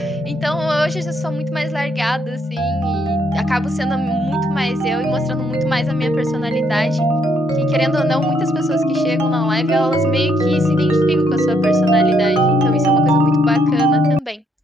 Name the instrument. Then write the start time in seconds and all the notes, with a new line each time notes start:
marimba
0.00 C3 D5
0.12 D#3
0.25 D#3 A3
0.38 A3
0.50 D#3 C5
0.57 C5
0.64 A3 C5
0.71 C5
0.77 D#3 A3 C5
0.86 C5
0.90 D#3 C5
0.99 A3 C5
1.06 C5
1.13 D#3 C5
1.21 C5
1.28 D#3 A3 C5
1.35 C5
1.40 A3 C5
1.49 C5
1.53 D#3 C5
1.62 C5
1.67 A3 C5
1.76 D#3 C5
1.80 A3 C5
1.90 D#3 C5
1.97 C5
2.04 C5
2.11 C5
2.18 A3 C5
2.30 D#3 A3
2.44 D#3
2.57 F2 F5
2.69 G3
2.82 D#4 G5
2.94 G4
3.06 G3 F5
3.20 D#3
3.32 G3 G#5
3.45 D#4
3.57 G3
3.69 D#4
3.82 G3 G5
3.94 F3
4.07 G3 F5
4.20 D#3
4.32 G4 A#5
4.45 G3
4.57 G4
4.69 D#4
4.80 F4 G5
4.92 D#4
5.04 C3 D#5
5.17 A#3
5.29 D#4
5.41 A#3
5.54 D#3 C5
5.65 A#3
5.78 D#3
5.90 D#4
6.02 A#3 A#4
6.14 D#4
6.27 A#3
6.38 G#3
6.51 A#3 C5
6.63 D#3
6.75 A#3 D#5
6.87 D#3
6.98 A#3 F5
7.10 D#4
7.24 F4 D#5
7.36 D#4
7.49 C#3 C#5
7.62 D#4
7.73 E4 E5
7.85 D#4
7.98 E3 D#5
8.10 C#4
8.23 D#4 F#5
8.35 E4
8.48 D#4
8.60 E4
8.71 D#4 E5
8.83 C#4
8.95 D#4 D#5
9.07 E3
9.20 D#4 G#5
9.32 E3
9.44 D#4
9.57 E4
9.68 F#4 E5
9.81 E4
9.93 G#2 C#5
10.05 D#4
10.17 F#4
10.29 D#4
10.40 F#3 B4
10.53 D#3
10.65 D#4
10.78 F#4
10.90 D#4 A#4
11.02 F#4
11.14 D#4
11.27 C#4
11.38 D#4 B4
11.51 F#3
11.64 D#4 D#5
11.74 F#3
11.87 D#4 F5
12.00 F#4
12.12 G#4 D#5
12.24 F#4
12.36 C3 G5
12.49 D4
12.61 D#4 G#5
12.73 D5
12.85 D4 G5
12.97 D#3
13.09 D4 A#5
13.20 D#4
13.32 D4
13.44 D#4
13.55 D4 G#5
13.68 C4
13.80 D4 G5
13.93 D#3
14.05 D5